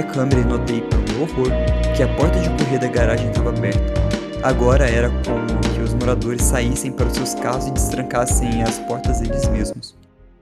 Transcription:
Already playing: G3 D4 D#4 F4 A#4 D5 F5 G5 A#5
0.14 closed hi-hat
0.31 B1 D#3 B3 C#4 D#4 F#4 A#4, kick, closed hi-hat
0.68 closed hi-hat
0.91 G#1, kick, snare, closed hi-hat
1.07 snare, closed hi-hat
1.29 A#1, closed hi-hat
1.45 A#1, closed hi-hat
1.50 D#5
1.68 kick, closed hi-hat
1.84 closed hi-hat
2.20 B1 B3 C#4 D#4 F#4, kick, closed hi-hat
2.25 A#4
2.44 F5, closed hi-hat
2.58 snare, closed hi-hat
2.82 closed hi-hat
2.96 G#1, kick, closed hi-hat
3.01 D#5
3.17 closed hi-hat
3.35 A#1 G3 D4 D#4 F4 D5, kick, closed hi-hat
3.39 A4 D5
3.45 A#4
3.56 closed hi-hat
3.72 kick, closed hi-hat
3.96 G#1, kick, snare, closed hi-hat
4.11 snare, closed hi-hat
4.33 A#1, closed hi-hat
4.49 A#1, closed hi-hat
4.72 kick, closed hi-hat
4.88 C2, closed hi-hat
5.24 A#1 G3 D4 D#4, closed hi-hat
5.29 F4 A4
5.36 A#4
5.49 A#1, closed hi-hat
5.63 A#1, snare, closed hi-hat
5.86 closed hi-hat
6.01 G#1, snare, closed hi-hat
6.22 closed hi-hat
6.39 A#1 G#3 C4 D4 F4, kick, closed hi-hat
6.43 A4
6.50 A#4
6.76 closed hi-hat
6.99 G#3 C4 D4 F4 A#4, kick, snare, closed hi-hat
7.15 snare, closed hi-hat
7.19 F5
7.36 G#3 C4 D4 F4, closed hi-hat
7.40 G4
7.53 G#1, closed hi-hat
7.76 G#1 F5, kick, closed hi-hat
7.92 closed hi-hat
8.16 G#1
8.28 G#1 G5, kick, closed hi-hat
8.52 closed hi-hat
8.66 snare, closed hi-hat
8.70 F5
8.90 closed hi-hat
9.04 D#1, kick, closed hi-hat
9.25 closed hi-hat
9.29 C#5
9.43 F#1 G#3 C#4 D#4 F#4, kick, closed hi-hat
9.47 G#4
9.53 A#4

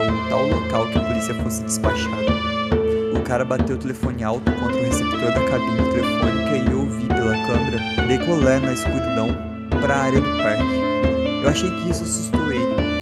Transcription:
Already playing: A2
0.08 C5, frame drum
0.51 frame drum
0.74 D5, frame drum
0.95 E5, frame drum
1.17 frame drum
1.39 frame drum
1.84 B4, frame drum
2.06 C5, frame drum
2.27 D5, frame drum
2.50 frame drum
2.71 A4, frame drum
2.94 frame drum
3.15 frame drum
3.38 frame drum
3.59 frame drum
3.81 frame drum
4.03 A2, frame drum
4.47 B3 B4, frame drum
4.69 C4 C5, frame drum
4.91 D4 D5, frame drum
5.12 E4 E5, frame drum
5.34 C4 C5, frame drum
5.78 C4, frame drum
6.01 D4 D5
6.22 E4 E5, frame drum
6.44 frame drum
6.66 frame drum
7.10 F#4 F#5, frame drum
7.31 A4 A5, frame drum
7.54 A4 A5, frame drum
7.76 G5, frame drum
7.98 F#4 F#5, frame drum
8.20 D4 D5, frame drum
8.41 C4 C5, frame drum
8.63 E4 E5
8.85 E4 E5, frame drum
9.07 C4, frame drum
9.28 A2, frame drum
9.72 B3 B4, frame drum
9.93 C4, frame drum
9.98 C5
10.15 D4 D5, frame drum
10.38 E5, frame drum
10.58 C4 C5, frame drum
10.82 D4
11.02 C4 C5, frame drum
11.25 D4 D5, frame drum
11.46 E4 E5, frame drum
11.69 frame drum
11.90 frame drum
12.33 B3 B4, frame drum
12.56 C4 C5, frame drum
12.71 E4
12.78 D4 D5, frame drum

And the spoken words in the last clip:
o tal local que a polícia fosse despachada. O cara bateu o telefone alto contra o receptor da cabine telefônica e eu pela câmera decolar na escuridão para a área do parque. Eu achei que isso assustou ele.